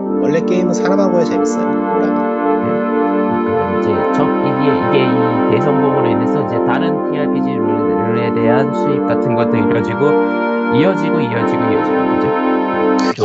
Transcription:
0, 0, Header, 1, 2, 480
1, 0, Start_track
1, 0, Key_signature, -2, "minor"
1, 0, Tempo, 500000
1, 12594, End_track
2, 0, Start_track
2, 0, Title_t, "Analog synth pad"
2, 0, Program_c, 0, 89
2, 35, Note_on_c, 0, 55, 77
2, 35, Note_on_c, 0, 58, 68
2, 35, Note_on_c, 0, 62, 70
2, 35, Note_on_c, 0, 65, 69
2, 35, Note_on_c, 0, 69, 83
2, 3599, Note_off_c, 0, 58, 0
2, 3600, Note_off_c, 0, 62, 0
2, 3637, Note_on_c, 0, 60, 69
2, 3637, Note_on_c, 0, 63, 67
2, 7197, Note_off_c, 0, 69, 0
2, 7200, Note_off_c, 0, 63, 0
2, 7201, Note_off_c, 0, 60, 0
2, 7235, Note_on_c, 0, 58, 69
2, 7235, Note_on_c, 0, 62, 68
2, 7235, Note_on_c, 0, 69, 85
2, 9017, Note_off_c, 0, 69, 0
2, 9037, Note_on_c, 0, 70, 86
2, 10797, Note_off_c, 0, 55, 0
2, 10797, Note_off_c, 0, 65, 0
2, 10800, Note_off_c, 0, 58, 0
2, 10800, Note_off_c, 0, 62, 0
2, 10819, Note_off_c, 0, 70, 0
2, 10836, Note_on_c, 0, 55, 76
2, 10837, Note_on_c, 0, 60, 70
2, 10837, Note_on_c, 0, 65, 68
2, 10837, Note_on_c, 0, 69, 81
2, 10838, Note_on_c, 0, 63, 70
2, 12594, Note_off_c, 0, 55, 0
2, 12594, Note_off_c, 0, 60, 0
2, 12594, Note_off_c, 0, 63, 0
2, 12594, Note_off_c, 0, 65, 0
2, 12594, Note_off_c, 0, 69, 0
2, 12594, End_track
0, 0, End_of_file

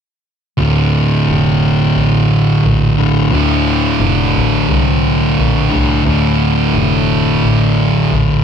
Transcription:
0, 0, Header, 1, 3, 480
1, 0, Start_track
1, 0, Key_signature, -1, "minor"
1, 0, Tempo, 684151
1, 411, Time_signature, 4, 2, 24, 8
1, 5919, End_track
2, 0, Start_track
2, 0, Title_t, "Distorted electric guitar"
2, 0, Program_c, 0, 30
2, 404, Note_on_c, 0, 38, 93
2, 412, Note_on_c, 0, 45, 94
2, 418, Note_on_c, 0, 50, 101
2, 2078, Note_off_c, 0, 45, 0
2, 2081, Note_off_c, 0, 50, 0
2, 2084, Note_on_c, 0, 50, 85
2, 2092, Note_on_c, 0, 45, 75
2, 2097, Note_off_c, 0, 38, 0
2, 2100, Note_on_c, 0, 38, 73
2, 2318, Note_off_c, 0, 45, 0
2, 2324, Note_off_c, 0, 38, 0
2, 2326, Note_on_c, 0, 38, 86
2, 2336, Note_on_c, 0, 45, 100
2, 2342, Note_off_c, 0, 50, 0
2, 2345, Note_on_c, 0, 50, 94
2, 3992, Note_off_c, 0, 50, 0
2, 3993, Note_off_c, 0, 45, 0
2, 3995, Note_on_c, 0, 50, 82
2, 4001, Note_on_c, 0, 45, 79
2, 4009, Note_off_c, 0, 38, 0
2, 4012, Note_on_c, 0, 38, 67
2, 4231, Note_off_c, 0, 38, 0
2, 4233, Note_off_c, 0, 45, 0
2, 4234, Note_on_c, 0, 38, 87
2, 4241, Note_on_c, 0, 45, 94
2, 4250, Note_off_c, 0, 50, 0
2, 4253, Note_on_c, 0, 50, 105
2, 5913, Note_off_c, 0, 45, 0
2, 5919, Note_off_c, 0, 38, 0
2, 5919, Note_off_c, 0, 50, 0
2, 5919, End_track
3, 0, Start_track
3, 0, Title_t, "Double bass"
3, 0, Program_c, 1, 43
3, 412, Note_on_c, 1, 38, 84
3, 831, Note_off_c, 1, 38, 0
3, 893, Note_on_c, 1, 29, 82
3, 1312, Note_off_c, 1, 29, 0
3, 1366, Note_on_c, 1, 33, 84
3, 1788, Note_off_c, 1, 33, 0
3, 1851, Note_on_c, 1, 34, 85
3, 2271, Note_off_c, 1, 34, 0
3, 2326, Note_on_c, 1, 38, 85
3, 2748, Note_off_c, 1, 38, 0
3, 2804, Note_on_c, 1, 29, 84
3, 3018, Note_off_c, 1, 29, 0
3, 3050, Note_on_c, 1, 33, 94
3, 3261, Note_off_c, 1, 33, 0
3, 3290, Note_on_c, 1, 36, 88
3, 3710, Note_off_c, 1, 36, 0
3, 3775, Note_on_c, 1, 34, 93
3, 3984, Note_off_c, 1, 34, 0
3, 4010, Note_on_c, 1, 36, 85
3, 4221, Note_off_c, 1, 36, 0
3, 4248, Note_on_c, 1, 38, 93
3, 4669, Note_off_c, 1, 38, 0
3, 4728, Note_on_c, 1, 29, 85
3, 5149, Note_off_c, 1, 29, 0
3, 5211, Note_on_c, 1, 33, 84
3, 5631, Note_off_c, 1, 33, 0
3, 5691, Note_on_c, 1, 34, 89
3, 5919, Note_off_c, 1, 34, 0
3, 5919, End_track
0, 0, End_of_file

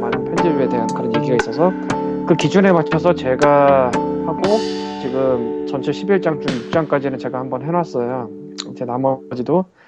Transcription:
0, 0, Header, 1, 4, 480
1, 0, Start_track
1, 0, Key_signature, 1, "minor"
1, 0, Tempo, 1016949
1, 177, Time_signature, 4, 2, 24, 8
1, 4538, End_track
2, 0, Start_track
2, 0, Title_t, "FM electric piano"
2, 0, Program_c, 0, 5
2, 0, Control_c, 0, 64, 127
2, 0, Note_on_c, 0, 55, 87
2, 0, Note_on_c, 0, 59, 53
2, 0, Note_on_c, 0, 61, 79
2, 0, Note_on_c, 0, 64, 76
2, 0, Note_on_c, 0, 67, 64
2, 0, Note_on_c, 0, 69, 93
2, 79, Note_off_c, 0, 55, 0
2, 82, Note_off_c, 0, 61, 0
2, 84, Note_off_c, 0, 64, 0
2, 86, Note_off_c, 0, 69, 0
2, 172, Note_on_c, 0, 54, 103
2, 176, Note_on_c, 0, 60, 87
2, 181, Note_on_c, 0, 62, 86
2, 183, Control_c, 0, 64, 0
2, 184, Note_off_c, 0, 67, 0
2, 185, Note_off_c, 0, 59, 0
2, 186, Note_on_c, 0, 69, 111
2, 266, Control_c, 0, 64, 127
2, 705, Note_off_c, 0, 54, 0
2, 707, Note_off_c, 0, 60, 0
2, 710, Note_off_c, 0, 62, 0
2, 712, Note_off_c, 0, 69, 0
2, 892, Note_on_c, 0, 54, 77
2, 896, Note_on_c, 0, 60, 70
2, 901, Note_on_c, 0, 62, 70
2, 906, Note_on_c, 0, 69, 91
2, 1602, Note_off_c, 0, 54, 0
2, 1604, Note_off_c, 0, 60, 0
2, 1607, Note_off_c, 0, 62, 0
2, 1609, Note_off_c, 0, 69, 0
2, 1851, Note_on_c, 0, 54, 76
2, 1855, Note_on_c, 0, 60, 72
2, 1859, Note_on_c, 0, 62, 73
2, 1865, Note_on_c, 0, 69, 91
2, 2031, Note_off_c, 0, 54, 0
2, 2033, Note_off_c, 0, 60, 0
2, 2035, Note_off_c, 0, 62, 0
2, 2038, Note_off_c, 0, 69, 0
2, 2069, Note_on_c, 0, 55, 73
2, 2089, Note_on_c, 0, 62, 70
2, 2103, Control_c, 0, 64, 0
2, 2107, Note_on_c, 0, 66, 67
2, 2126, Note_on_c, 0, 69, 81
2, 2195, Control_c, 0, 64, 127
2, 3986, Note_off_c, 0, 55, 0
2, 4005, Note_off_c, 0, 62, 0
2, 4024, Note_off_c, 0, 66, 0
2, 4043, Note_off_c, 0, 69, 0
2, 4538, End_track
3, 0, Start_track
3, 0, Title_t, "FM bass"
3, 0, Program_c, 1, 39
3, 59, Note_on_c, 1, 37, 93
3, 162, Note_off_c, 1, 37, 0
3, 179, Note_on_c, 1, 38, 116
3, 282, Note_off_c, 1, 38, 0
3, 419, Note_on_c, 1, 50, 44
3, 467, Note_off_c, 1, 50, 0
3, 539, Note_on_c, 1, 50, 90
3, 642, Note_off_c, 1, 50, 0
3, 780, Note_on_c, 1, 38, 48
3, 827, Note_off_c, 1, 38, 0
3, 899, Note_on_c, 1, 38, 92
3, 1106, Note_off_c, 1, 38, 0
3, 1378, Note_on_c, 1, 40, 93
3, 1586, Note_off_c, 1, 40, 0
3, 1737, Note_on_c, 1, 42, 78
3, 1841, Note_off_c, 1, 42, 0
3, 1857, Note_on_c, 1, 39, 90
3, 2065, Note_off_c, 1, 39, 0
3, 2098, Note_on_c, 1, 28, 97
3, 4014, Note_off_c, 1, 28, 0
3, 4538, End_track
4, 0, Start_track
4, 0, Title_t, "Drums"
4, 178, Note_on_c, 9, 42, 61
4, 225, Note_off_c, 9, 42, 0
4, 420, Note_on_c, 9, 42, 60
4, 467, Note_off_c, 9, 42, 0
4, 658, Note_on_c, 9, 37, 108
4, 662, Note_on_c, 9, 42, 68
4, 705, Note_off_c, 9, 37, 0
4, 709, Note_off_c, 9, 42, 0
4, 897, Note_on_c, 9, 42, 61
4, 898, Note_on_c, 9, 36, 82
4, 944, Note_off_c, 9, 42, 0
4, 945, Note_off_c, 9, 36, 0
4, 1137, Note_on_c, 9, 42, 63
4, 1184, Note_off_c, 9, 42, 0
4, 1613, Note_on_c, 9, 42, 62
4, 1620, Note_on_c, 9, 37, 107
4, 1660, Note_off_c, 9, 42, 0
4, 1667, Note_off_c, 9, 37, 0
4, 1856, Note_on_c, 9, 42, 59
4, 1903, Note_off_c, 9, 42, 0
4, 2096, Note_on_c, 9, 49, 78
4, 2097, Note_on_c, 9, 36, 97
4, 2143, Note_off_c, 9, 49, 0
4, 2144, Note_off_c, 9, 36, 0
4, 3058, Note_on_c, 9, 38, 52
4, 3105, Note_off_c, 9, 38, 0
4, 3177, Note_on_c, 9, 36, 66
4, 3224, Note_off_c, 9, 36, 0
4, 4538, End_track
0, 0, End_of_file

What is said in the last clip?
많은 편집에 대한 그런 얘기가 있어서 그 기준에 맞춰서 제가 하고 지금 전체 11장 중 6장까지는 제가 한번 해놨어요 이제 나머지도